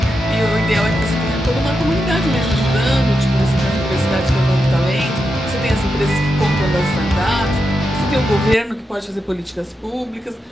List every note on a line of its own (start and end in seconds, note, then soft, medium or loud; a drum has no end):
0.01 1.18 A1 loud
0.01 0.72 A2 loud
0.01 0.72 E3 loud
0.01 0.72 A3 medium
0.01 0.72 C#4 loud
0.01 1.13 E4 loud
0.01 0.74 E4 loud
0.01 kick loud
0.01 floor tom loud
0.73 1.07 A2 medium
0.73 1.09 E3 medium
0.73 1.08 A3 loud
0.73 1.09 C#4 medium
0.73 1.10 E4 medium
0.73 snare medium
0.73 mid tom medium
0.92 floor tom medium
1.09 1.43 A2 medium
1.09 1.44 E3 medium
1.09 1.43 A3 medium
1.09 1.32 B3 medium
1.09 1.44 C#4 medium
1.09 1.45 E4 medium
1.27 1.45 A3 medium
1.27 floor tom medium
1.44 2.31 A1 loud
1.44 2.13 A2 medium
1.44 2.15 E3 loud
1.44 2.15 A3 medium
1.44 3.55 A3 loud
1.44 2.15 C#4 loud
1.44 2.16 E4 loud
1.44 kick loud
1.81 floor tom medium
2.15 2.48 A2 medium
2.15 2.51 E3 medium
2.15 2.49 A3 medium
2.15 2.49 C#4 medium
2.15 2.52 E4 medium
2.34 floor tom medium
2.51 3.66 C2 medium
2.51 2.85 C3 medium
2.51 2.87 G3 loud
2.51 2.86 C4 loud
2.51 2.88 E4 loud
2.51 kick loud
2.51 mid tom medium
2.86 3.57 C3 loud
2.86 3.58 G3 loud
2.86 3.58 C4 loud
2.86 3.59 E4 loud
2.86 floor tom medium
3.40 mid tom medium
3.58 3.92 C3 medium
3.58 3.94 G3 medium
3.58 3.93 C4 medium
3.58 3.94 E4 loud
3.58 snare medium
3.58 mid tom medium
3.75 floor tom loud
3.93 4.22 G2 medium
3.93 4.27 C3 medium
3.93 4.28 G3 medium
3.93 4.28 C4 medium
3.93 4.29 E4 loud
3.93 mid tom medium
4.11 floor tom medium
4.29 4.98 C3 loud
4.29 4.57 C3 medium
4.29 4.98 G3 medium
4.29 4.99 C4 loud
4.29 4.99 E4 loud
4.29 kick loud
4.64 floor tom medium
4.99 5.33 C3 medium
4.99 5.34 G3 loud
4.99 5.34 C4 medium
4.99 5.34 E4 loud
4.99 snare medium
5.17 floor tom medium
5.34 5.67 C3 loud
5.34 5.68 G3 loud
5.34 5.68 C4 loud
5.34 5.68 E4 loud
5.34 mid tom medium
5.69 6.84 G1 loud
5.69 6.39 G2 loud
5.69 6.39 D3 loud
5.69 6.40 G3 loud
5.69 6.40 B3 loud
5.69 6.41 D4 loud
5.69 kick loud
5.69 floor tom medium
6.08 6.23 B4 loud
6.40 6.74 G2 medium
6.40 6.74 D3 medium
6.40 6.74 G3 loud
6.40 6.75 B3 medium
6.40 6.76 D4 loud
6.40 6.61 B4 loud
6.40 snare medium
6.40 mid tom medium
6.57 6.80 A#4 loud
6.57 floor tom medium
6.75 7.09 G2 medium
6.75 7.09 D3 medium
6.75 7.10 G3 medium
6.75 7.10 B3 medium
6.75 7.11 D4 medium
6.75 6.98 A4 loud
6.93 7.16 G4 medium
6.93 floor tom medium
7.10 7.97 G1 loud
7.10 7.79 G2 medium
7.10 7.80 D3 loud
7.10 7.80 G3 medium
7.10 7.80 B3 loud
7.10 7.82 D4 loud
7.10 7.33 A4 loud
7.10 kick loud
7.32 7.51 G4 loud
7.47 7.86 E4 loud
7.47 floor tom medium
7.80 8.15 G2 medium
7.80 8.16 D3 medium
7.80 8.17 G3 loud
7.80 8.17 B3 loud
7.80 8.18 D4 loud
7.85 8.54 D4 loud
8.00 floor tom medium
8.17 8.45 C#2 medium
8.17 8.50 G2 loud
8.17 8.50 D3 medium
8.17 8.51 G3 loud
8.17 8.51 B3 loud
8.17 8.52 D4 medium
8.17 mid tom medium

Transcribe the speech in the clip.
E o ideal é que você tenha toda uma comunidade mesmo ajudando. Tipo, você tem as universidades formando talentos, você tem as empresas que compram das startups, você tem o governo que pode fazer políticas públicas,